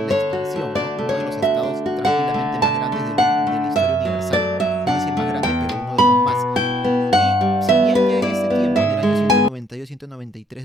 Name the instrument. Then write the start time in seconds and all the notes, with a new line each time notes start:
nylon-string guitar
0.10 D3 C#5
0.33 F#4
0.56 A3
0.75 D4 D5
0.98 A3
1.09 C#5
1.20 D4
1.42 F#4 E5
1.63 D4
1.86 F#4
2.05 D3 F#5
2.34 A3
2.62 D4 A5
2.92 A3
3.18 D4 F#5
3.47 A3
3.76 F#2 E5
4.05 F#3
4.33 A3 D5
4.60 F#3 E5
4.87 D4 F#5
5.17 A3
5.43 E2 G5
5.72 B2
5.98 B3 B5
6.28 B2
6.56 E4 G5
6.84 B3
7.13 G2 F#5
7.41 G3
7.69 B3 E5
7.95 G3 B4
8.22 E4 D5
8.50 B3
8.76 G#2 E5
9.03 G#3
9.30 B3 G#5